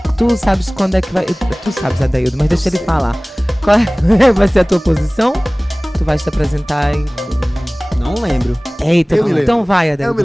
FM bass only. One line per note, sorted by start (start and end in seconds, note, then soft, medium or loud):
0.05 0.38 C2 loud
0.43 0.51 G1 loud
0.92 1.00 C2 medium
1.41 1.50 A#1 loud
1.90 1.99 F2 loud
2.01 2.34 C2 loud
2.40 2.48 G1 loud
2.89 2.97 C2 medium
3.38 3.94 C2 medium
3.98 4.31 C2 loud
4.36 4.45 G1 loud
4.86 4.94 C2 medium
5.35 5.43 G1 medium
5.59 5.85 C2 medium
5.84 5.92 G1 medium
5.95 6.28 C2 loud
6.33 6.41 G1 loud
6.82 6.91 C2 medium
7.31 7.87 C2 medium
7.92 8.25 C2 loud
8.30 8.38 G1 loud
8.79 8.84 C2 medium